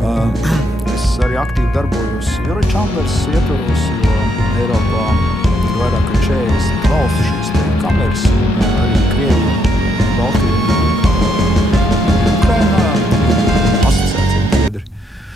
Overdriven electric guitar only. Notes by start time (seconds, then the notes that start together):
2.63 F#3 A#3
2.70 F#3 A#3
2.79 F#3 A#3
2.86 F#3 A#3
2.92 F#3 A#3
3.00 F#3 A#3
3.08 F#3 A#3
3.16 F#3 A#3
3.24 F#3 A#3
3.31 F#3 A#3
3.38 F#3 A#3
3.46 F#3 A#3
3.53 F#3 A#3
3.61 F#3 A#3
3.70 F#3 A#3
3.76 F#3 A#3
3.84 F#3 A#3
3.91 F#3 A#3
3.99 F#3 A#3
4.07 F#3 A#3
4.14 F#3 A#3
4.23 F#3 A#3
4.30 F#3 A#3
4.38 F#3 A#3
4.45 F#3 A#3
4.52 F#3 A#3
4.61 F#3 A#3
4.68 F#3 A#3
4.74 F#3 A#3
4.83 F#3 A#3
4.91 F#3 A#3
4.98 F#3 A#3
5.06 F#3 A#3
5.14 F#3 A#3
5.22 F#3 A#3
5.29 F#3 A#3
5.37 F#3 A#3
5.44 F3 G#3
5.51 F3 G#3
5.58 F3 G#3
5.68 F3 G#3
5.76 F3 G#3
5.82 F3 G#3
5.90 F3 G#3
5.98 F3 G#3
6.06 F3 G#3
6.15 F3 G#3
6.22 F3 G#3
6.30 F3 G#3
6.37 F3 G#3
6.46 F3 G#3
6.53 F3 G#3
6.61 F3 G#3
6.69 F3 G#3
6.77 F3 G#3
6.83 F3 G#3
6.92 F3 G#3
6.99 F3 G#3
7.08 F3 G#3
7.15 F3 G#3
7.23 F3 G#3
7.30 F3 G#3
7.38 F3 G#3
7.47 F3 G#3
7.54 F3 G#3
7.61 F3 G#3
7.71 F3 G#3
7.78 F3 G#3
7.86 F3 G#3
7.94 F3 G#3
8.01 F3 G#3
8.10 F3 G#3
8.16 F3 G#3
8.24 F#3 A#3
8.32 F#3 A#3
8.41 F#3 A#3
8.48 F#3 A#3
8.55 F#3 A#3
8.63 F#3 A#3
8.71 F#3 A#3
8.78 F#3 A#3
8.86 F#3 A#3
8.94 F#3 A#3
9.02 F#3 A#3
9.09 F#3 A#3
9.18 F#3 A#3
9.25 F#3 A#3
9.33 F#3 A#3
9.40 F#3 A#3
9.48 F#3 A#3
9.56 F#3 A#3
9.65 F#3 A#3
9.72 F#3 A#3
9.80 F#3 A#3
9.87 F#3 A#3
9.95 F#3 A#3
10.02 F#3 A#3
10.12 F#3 A#3
10.19 F#3 A#3
10.26 F#3 A#3
10.33 F#3 A#3
10.42 F#3 A#3
10.49 F#3 A#3
10.57 F#3 A#3
10.65 F#3 A#3
10.73 F#3 A#3
10.80 F#3 A#3
10.88 F#3 A#3
10.96 F#3 A#3
11.04 F3 G#3
11.12 F3 G#3
11.19 F3 G#3
11.27 F3 G#3
11.34 F3 G#3
11.43 F3 G#3
11.50 F3 G#3
11.58 F3 G#3
11.66 F3 G#3
11.73 F3 G#3
11.80 F3 G#3
11.89 F3 G#3
11.97 F3 G#3
12.05 F3 G#3
12.11 F3 G#3
12.20 F3 G#3
12.26 F3 G#3
12.35 F3 G#3
12.43 F3 G#3
12.50 F3 G#3
12.58 F3 G#3
12.66 F3 G#3
12.74 F3 G#3
12.81 F3 G#3
12.89 F3 G#3
12.96 F3 G#3
13.05 F3 G#3
13.13 F3 G#3
13.20 F3 G#3
13.28 F3 G#3
13.36 F3 G#3
13.44 F3 G#3
13.52 F3 G#3
13.60 F3 G#3
13.67 F3 G#3
13.75 F3 G#3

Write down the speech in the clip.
Es arī aktīvi darbojos Eurochambers ietvaros, jo Eiropā ir vairāk kā 40 valstu šīs kameras, un arī Krievija un Baltkrievija uh, un, un Ukraina ir asociētie biedri.